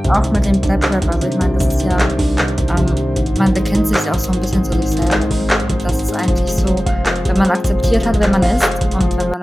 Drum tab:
HH |x-x-x-x-x-x-x---x-x-x-x-x-x-x---|x-x-x-x-x-x-o---x-x-x-x-x-x-x---|x-x-x-x-x-x-x---x-x-x-x-x-x-x---|x-x-xxxxx-x-o---x-x-x-x-x-x-xxxx|
CP |----------------x---------------|--------x-------x---------------|----------------x---------------|--------x-------x---------------|
BD |o-----o-----o-------o-------o---|o-----o-----o-------o---o-------|o-----o-----o-------o-------o---|o-----o-----o-------o---o-------|

HH |x-x-x-x-x-x-x---x-x-x-x-x-x-x---|x-x-x-x-x-x-o---x-x-x-x-x-x-x---|
CP |----------------x---------------|--------x-------x---------------|
BD |o-----o-----o-------o-------o---|o-----o-----o-------o---o-------|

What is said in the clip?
auch mit dem Clap Rap, also ich meine, das ist ja, ähm, man bekennt sich auch so ein bisschen zu sich selber. Ne? Und das ist eigentlich so, wenn man akzeptiert hat, wer man ist und wenn man